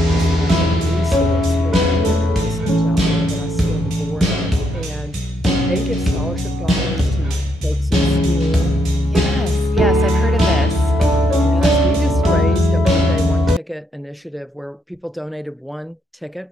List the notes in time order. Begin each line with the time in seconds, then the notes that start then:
Already playing: E1 E3 B3 E4 G#4, downlifter
0.19 E1, closed hi-hat
0.49 E1 E4 E5, kick, snare, closed hi-hat
0.81 E1, closed hi-hat
1.11 E1 C#4 C#5, kick, closed hi-hat
1.43 E1, closed hi-hat
1.73 E1 B3 B4, kick, snare, closed hi-hat
2.04 E1 A3 A4, closed hi-hat
2.36 A1, kick, closed hi-hat
2.66 A1 E3 A3 C#4, closed hi-hat
2.97 A1, kick, snare, closed hi-hat
3.28 A1, closed hi-hat
3.59 A1, kick, closed hi-hat
3.90 A1, closed hi-hat
4.21 A1, kick, snare, closed hi-hat
4.52 B1, kick, closed hi-hat
4.83 closed hi-hat
5.14 B1, closed hi-hat
5.44 B1 F#3 B3 C#4, kick, snare, closed hi-hat
5.76 B1, closed hi-hat
5.91 snare
6.06 B1, kick, closed hi-hat
6.38 B1, closed hi-hat
6.68 B1, kick, snare, closed hi-hat
6.99 C#2, kick, closed hi-hat
7.31 closed hi-hat
7.61 C#2, closed hi-hat
7.92 C#2 E3 G#3 C#4, kick, snare, closed hi-hat
8.23 C#2, closed hi-hat
8.39 snare
8.54 C#2, kick, closed hi-hat
8.85 C#2, closed hi-hat
9.15 C#2 G#3 G#4, kick, snare, closed hi-hat
9.46 C#2, closed hi-hat
9.77 D2 F#3 A3 D4 E4 A4, kick, crash
10.08 D2, closed hi-hat
10.38 D2 E4 E5, kick, snare, closed hi-hat
10.71 D2, closed hi-hat, floor tom
11.00 D2 D4 D5, kick, closed hi-hat
11.30 D2 C#4 C#5, closed hi-hat
11.61 D2 D4 D5, kick, snare, closed hi-hat
11.94 D2, closed hi-hat
12.10 floor tom
12.23 E2 F#3 G#3 E4 E5, kick, closed hi-hat
12.56 E2, closed hi-hat
12.85 E2 C#4 C#5, kick, snare, closed hi-hat
13.18 E2, closed hi-hat, floor tom
13.47 E2 B3 B4, kick, closed hi-hat